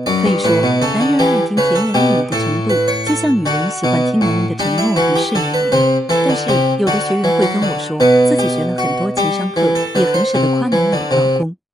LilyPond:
<<
  \new Staff \with { instrumentName = "Harpsichord" } { \time 6/8 \key g \major \tempo 4. = 53 d''8 b'8 a'8 g'8 b'16 a'16 g'8 | a'8 b'16 cis''16 a'8 fis'4. | d'16 e'16 fis'16 g'16 a'16 b'16 c''8 a'8 g'8 | fis'4. b'8 g'8 fis'8 |
g'8. a'16 b'16 c''4.~ c''16 | }
  \new Staff \with { instrumentName = "Harpsichord" } { \clef bass \time 6/8 \key g \major fis,16 g,16 a,16 b,16 cis16 d16 e8 cis8 b,8 | a,4. d8 b,8 a,8 | g8 e8 d8 c8 e16 d16 c8 | d8 e16 fis16 d8 b,4. |
g8 e8 d8 c8 e16 d16 c8 | }
>>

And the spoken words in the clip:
可以说，男人爱听甜言蜜语的程度，就像女人喜欢听男人的承诺与誓言一样。”但是，有的学员会跟我说，自己学了很多情商课，也很舍得夸男友、老公，